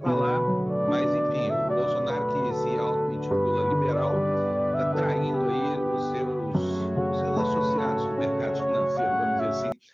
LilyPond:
<<
  \new Staff \with { instrumentName = "Flugelhorn" } { \time 4/4 \key b \minor \tempo 4 = 74 b'8. d''4 e''16 d''8 b'8 a'8. r16 | b'8. d''4 e''16 a'8 g'8 g'8. r16 | r8 fis'8 b'8 a'8 r8 cis''8 fis''8 e''8 | }
  \new Staff \with { instrumentName = "Analog synth pad" } { \time 4/4 \key b \minor << { <d b'>1~ | <d b'>1 | <cis cis''>1 | } \\ { <a fis'>1 | <b g'>1 | <a fis'>1 | } >> }
  \new Staff \with { instrumentName = "Upright piano" } { \clef bass \time 4/4 \key b \minor b,8 fis8 d'4 fis'2 | g,8 d8 g4 b2 | fis,8 cis8 a4 cis'2 | }
>>